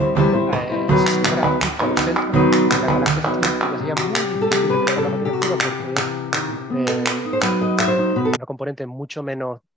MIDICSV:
0, 0, Header, 1, 5, 480
1, 0, Start_track
1, 0, Tempo, 363196
1, 1172, Time_signature, 4, 2, 24, 8
1, 11062, End_track
2, 0, Start_track
2, 0, Title_t, "Nylon-string guitar"
2, 0, Program_c, 0, 24
2, 0, Note_on_c, 0, 64, 50
2, 0, Note_on_c, 0, 72, 56
2, 3, Note_on_c, 0, 60, 55
2, 10, Note_on_c, 0, 55, 46
2, 200, Note_off_c, 0, 55, 0
2, 200, Note_on_c, 0, 48, 83
2, 210, Note_off_c, 0, 72, 0
2, 210, Note_on_c, 0, 52, 74
2, 211, Note_off_c, 0, 60, 0
2, 215, Note_off_c, 0, 64, 0
2, 216, Note_on_c, 0, 55, 85
2, 227, Note_on_c, 0, 60, 78
2, 229, Note_on_c, 0, 64, 85
2, 232, Note_on_c, 0, 72, 86
2, 424, Note_off_c, 0, 72, 0
2, 436, Note_off_c, 0, 64, 0
2, 438, Note_off_c, 0, 48, 0
2, 439, Note_on_c, 0, 72, 62
2, 443, Note_off_c, 0, 52, 0
2, 446, Note_off_c, 0, 55, 0
2, 451, Note_off_c, 0, 60, 0
2, 451, Note_on_c, 0, 64, 55
2, 465, Note_on_c, 0, 55, 49
2, 466, Note_on_c, 0, 60, 57
2, 677, Note_off_c, 0, 72, 0
2, 679, Note_off_c, 0, 55, 0
2, 679, Note_off_c, 0, 60, 0
2, 683, Note_off_c, 0, 64, 0
2, 920, Note_on_c, 0, 72, 59
2, 941, Note_on_c, 0, 64, 59
2, 946, Note_on_c, 0, 60, 50
2, 960, Note_on_c, 0, 55, 43
2, 1156, Note_off_c, 0, 72, 0
2, 1165, Note_on_c, 0, 47, 83
2, 1166, Note_off_c, 0, 64, 0
2, 1169, Note_off_c, 0, 60, 0
2, 1175, Note_on_c, 0, 51, 84
2, 1176, Note_off_c, 0, 55, 0
2, 1183, Note_on_c, 0, 54, 89
2, 1183, Note_on_c, 0, 59, 82
2, 1190, Note_on_c, 0, 63, 87
2, 1198, Note_on_c, 0, 71, 90
2, 1627, Note_off_c, 0, 54, 0
2, 1637, Note_off_c, 0, 47, 0
2, 1639, Note_off_c, 0, 59, 0
2, 1642, Note_off_c, 0, 51, 0
2, 1643, Note_on_c, 0, 54, 59
2, 1649, Note_off_c, 0, 63, 0
2, 1653, Note_off_c, 0, 71, 0
2, 1655, Note_on_c, 0, 59, 50
2, 1669, Note_on_c, 0, 63, 56
2, 1680, Note_on_c, 0, 71, 53
2, 1876, Note_off_c, 0, 54, 0
2, 1878, Note_off_c, 0, 71, 0
2, 1882, Note_off_c, 0, 59, 0
2, 1889, Note_off_c, 0, 63, 0
2, 1894, Note_on_c, 0, 71, 61
2, 1905, Note_on_c, 0, 63, 59
2, 1912, Note_on_c, 0, 59, 50
2, 1919, Note_on_c, 0, 54, 43
2, 2111, Note_off_c, 0, 54, 0
2, 2111, Note_off_c, 0, 63, 0
2, 2113, Note_off_c, 0, 59, 0
2, 2121, Note_off_c, 0, 71, 0
2, 2371, Note_on_c, 0, 71, 58
2, 2388, Note_on_c, 0, 63, 62
2, 2400, Note_on_c, 0, 59, 52
2, 2412, Note_on_c, 0, 54, 55
2, 3074, Note_off_c, 0, 54, 0
2, 3074, Note_on_c, 0, 47, 83
2, 3077, Note_off_c, 0, 71, 0
2, 3079, Note_off_c, 0, 59, 0
2, 3085, Note_off_c, 0, 63, 0
2, 3085, Note_on_c, 0, 51, 81
2, 3090, Note_on_c, 0, 54, 88
2, 3095, Note_on_c, 0, 59, 80
2, 3102, Note_on_c, 0, 63, 91
2, 3110, Note_on_c, 0, 71, 89
2, 3539, Note_off_c, 0, 54, 0
2, 3548, Note_off_c, 0, 47, 0
2, 3552, Note_off_c, 0, 59, 0
2, 3554, Note_off_c, 0, 51, 0
2, 3555, Note_on_c, 0, 54, 50
2, 3562, Note_off_c, 0, 63, 0
2, 3566, Note_off_c, 0, 71, 0
2, 3568, Note_on_c, 0, 59, 54
2, 3577, Note_on_c, 0, 63, 56
2, 3589, Note_on_c, 0, 71, 60
2, 3779, Note_off_c, 0, 71, 0
2, 3789, Note_off_c, 0, 54, 0
2, 3795, Note_off_c, 0, 59, 0
2, 3795, Note_on_c, 0, 71, 63
2, 3797, Note_off_c, 0, 63, 0
2, 3813, Note_on_c, 0, 63, 52
2, 3824, Note_on_c, 0, 59, 55
2, 3829, Note_on_c, 0, 54, 47
2, 4029, Note_off_c, 0, 71, 0
2, 4034, Note_off_c, 0, 54, 0
2, 4035, Note_off_c, 0, 59, 0
2, 4037, Note_off_c, 0, 63, 0
2, 4280, Note_on_c, 0, 71, 59
2, 4298, Note_on_c, 0, 63, 53
2, 4308, Note_on_c, 0, 59, 57
2, 4312, Note_on_c, 0, 54, 54
2, 4991, Note_off_c, 0, 71, 0
2, 4999, Note_off_c, 0, 63, 0
2, 5005, Note_off_c, 0, 59, 0
2, 5007, Note_off_c, 0, 54, 0
2, 5017, Note_on_c, 0, 48, 68
2, 5248, Note_on_c, 0, 66, 81
2, 5473, Note_off_c, 0, 66, 0
2, 5478, Note_on_c, 0, 67, 80
2, 5739, Note_on_c, 0, 55, 54
2, 5835, Note_on_c, 0, 69, 94
2, 5942, Note_off_c, 0, 67, 0
2, 5951, Note_off_c, 0, 48, 0
2, 5956, Note_on_c, 0, 48, 63
2, 5963, Note_on_c, 0, 67, 91
2, 6199, Note_off_c, 0, 69, 0
2, 6211, Note_on_c, 0, 71, 84
2, 6454, Note_off_c, 0, 71, 0
2, 6454, Note_on_c, 0, 72, 105
2, 6568, Note_off_c, 0, 72, 0
2, 6578, Note_on_c, 0, 69, 97
2, 6681, Note_off_c, 0, 67, 0
2, 6684, Note_off_c, 0, 55, 0
2, 6700, Note_on_c, 0, 55, 62
2, 6893, Note_off_c, 0, 48, 0
2, 6903, Note_off_c, 0, 55, 0
2, 6932, Note_on_c, 0, 48, 75
2, 6940, Note_on_c, 0, 67, 92
2, 7045, Note_off_c, 0, 67, 0
2, 7045, Note_on_c, 0, 66, 91
2, 7177, Note_on_c, 0, 64, 43
2, 7391, Note_off_c, 0, 66, 0
2, 7396, Note_on_c, 0, 67, 69
2, 7413, Note_off_c, 0, 69, 0
2, 7646, Note_on_c, 0, 52, 52
2, 7650, Note_off_c, 0, 48, 0
2, 7886, Note_on_c, 0, 48, 56
2, 8364, Note_off_c, 0, 52, 0
2, 8364, Note_off_c, 0, 67, 0
2, 8369, Note_on_c, 0, 51, 69
2, 8601, Note_off_c, 0, 48, 0
2, 8610, Note_off_c, 0, 51, 0
2, 8617, Note_on_c, 0, 48, 55
2, 8827, Note_off_c, 0, 64, 0
2, 8854, Note_off_c, 0, 48, 0
2, 8855, Note_on_c, 0, 59, 69
2, 9086, Note_on_c, 0, 69, 83
2, 9328, Note_on_c, 0, 71, 79
2, 9585, Note_on_c, 0, 63, 48
2, 9682, Note_off_c, 0, 71, 0
2, 9687, Note_on_c, 0, 72, 96
2, 9809, Note_off_c, 0, 72, 0
2, 9811, Note_off_c, 0, 69, 0
2, 9813, Note_on_c, 0, 54, 59
2, 9815, Note_on_c, 0, 71, 100
2, 10064, Note_on_c, 0, 75, 98
2, 10296, Note_off_c, 0, 75, 0
2, 10301, Note_on_c, 0, 76, 116
2, 10408, Note_off_c, 0, 71, 0
2, 10413, Note_on_c, 0, 72, 94
2, 10419, Note_off_c, 0, 76, 0
2, 10533, Note_off_c, 0, 63, 0
2, 10549, Note_on_c, 0, 63, 62
2, 10749, Note_off_c, 0, 54, 0
2, 10751, Note_off_c, 0, 59, 0
2, 10755, Note_off_c, 0, 63, 0
2, 10776, Note_off_c, 0, 72, 0
2, 10780, Note_on_c, 0, 47, 69
2, 10786, Note_on_c, 0, 71, 89
2, 10904, Note_on_c, 0, 69, 96
2, 11062, Note_off_c, 0, 47, 0
2, 11062, Note_off_c, 0, 69, 0
2, 11062, Note_off_c, 0, 71, 0
2, 11062, End_track
3, 0, Start_track
3, 0, Title_t, "Cajon"
3, 219, Note_on_c, 9, 36, 109
3, 352, Note_off_c, 9, 36, 0
3, 698, Note_on_c, 9, 38, 111
3, 831, Note_off_c, 9, 38, 0
3, 941, Note_on_c, 9, 38, 32
3, 1073, Note_off_c, 9, 38, 0
3, 1177, Note_on_c, 9, 36, 105
3, 1309, Note_off_c, 9, 36, 0
3, 1661, Note_on_c, 9, 38, 99
3, 1793, Note_off_c, 9, 38, 0
3, 1897, Note_on_c, 9, 36, 75
3, 2029, Note_off_c, 9, 36, 0
3, 2133, Note_on_c, 9, 36, 104
3, 2133, Note_on_c, 9, 38, 33
3, 2265, Note_off_c, 9, 36, 0
3, 2265, Note_off_c, 9, 38, 0
3, 2377, Note_on_c, 9, 38, 27
3, 2509, Note_off_c, 9, 38, 0
3, 2608, Note_on_c, 9, 36, 63
3, 2608, Note_on_c, 9, 38, 102
3, 2740, Note_off_c, 9, 36, 0
3, 2740, Note_off_c, 9, 38, 0
3, 2859, Note_on_c, 9, 38, 28
3, 2992, Note_off_c, 9, 38, 0
3, 3088, Note_on_c, 9, 36, 101
3, 3220, Note_off_c, 9, 36, 0
3, 3577, Note_on_c, 9, 38, 102
3, 3709, Note_off_c, 9, 38, 0
3, 3812, Note_on_c, 9, 36, 77
3, 3944, Note_off_c, 9, 36, 0
3, 4053, Note_on_c, 9, 36, 111
3, 4185, Note_off_c, 9, 36, 0
3, 4303, Note_on_c, 9, 38, 29
3, 4435, Note_off_c, 9, 38, 0
3, 4529, Note_on_c, 9, 38, 102
3, 4661, Note_off_c, 9, 38, 0
3, 4778, Note_on_c, 9, 38, 30
3, 4910, Note_off_c, 9, 38, 0
3, 11062, End_track
4, 0, Start_track
4, 0, Title_t, "Muted nylon-string guitar strokes"
4, 690, Note_on_c, 9, 29, 75
4, 822, Note_off_c, 9, 29, 0
4, 2120, Note_on_c, 9, 29, 63
4, 2252, Note_off_c, 9, 29, 0
4, 4037, Note_on_c, 9, 29, 66
4, 4169, Note_off_c, 9, 29, 0
4, 11062, End_track
5, 0, Start_track
5, 0, Title_t, "Drums"
5, 1411, Note_on_c, 9, 39, 85
5, 1543, Note_off_c, 9, 39, 0
5, 1650, Note_on_c, 9, 39, 91
5, 1782, Note_off_c, 9, 39, 0
5, 1894, Note_on_c, 9, 39, 45
5, 2026, Note_off_c, 9, 39, 0
5, 2132, Note_on_c, 9, 39, 90
5, 2264, Note_off_c, 9, 39, 0
5, 2611, Note_on_c, 9, 39, 81
5, 2743, Note_off_c, 9, 39, 0
5, 2855, Note_on_c, 9, 39, 56
5, 2987, Note_off_c, 9, 39, 0
5, 3337, Note_on_c, 9, 39, 75
5, 3469, Note_off_c, 9, 39, 0
5, 3579, Note_on_c, 9, 39, 87
5, 3711, Note_off_c, 9, 39, 0
5, 3815, Note_on_c, 9, 39, 49
5, 3948, Note_off_c, 9, 39, 0
5, 4050, Note_on_c, 9, 39, 99
5, 4182, Note_off_c, 9, 39, 0
5, 4292, Note_on_c, 9, 39, 44
5, 4425, Note_off_c, 9, 39, 0
5, 4535, Note_on_c, 9, 39, 90
5, 4667, Note_off_c, 9, 39, 0
5, 5248, Note_on_c, 9, 39, 81
5, 5381, Note_off_c, 9, 39, 0
5, 5492, Note_on_c, 9, 39, 83
5, 5624, Note_off_c, 9, 39, 0
5, 5975, Note_on_c, 9, 39, 89
5, 6107, Note_off_c, 9, 39, 0
5, 6442, Note_on_c, 9, 39, 82
5, 6574, Note_off_c, 9, 39, 0
5, 7167, Note_on_c, 9, 39, 77
5, 7299, Note_off_c, 9, 39, 0
5, 7405, Note_on_c, 9, 39, 94
5, 7537, Note_off_c, 9, 39, 0
5, 7889, Note_on_c, 9, 39, 87
5, 8021, Note_off_c, 9, 39, 0
5, 8365, Note_on_c, 9, 39, 84
5, 8497, Note_off_c, 9, 39, 0
5, 9084, Note_on_c, 9, 39, 76
5, 9216, Note_off_c, 9, 39, 0
5, 9327, Note_on_c, 9, 39, 83
5, 9459, Note_off_c, 9, 39, 0
5, 9806, Note_on_c, 9, 39, 82
5, 9938, Note_off_c, 9, 39, 0
5, 10291, Note_on_c, 9, 39, 79
5, 10423, Note_off_c, 9, 39, 0
5, 11020, Note_on_c, 9, 39, 72
5, 11062, Note_off_c, 9, 39, 0
5, 11062, End_track
0, 0, End_of_file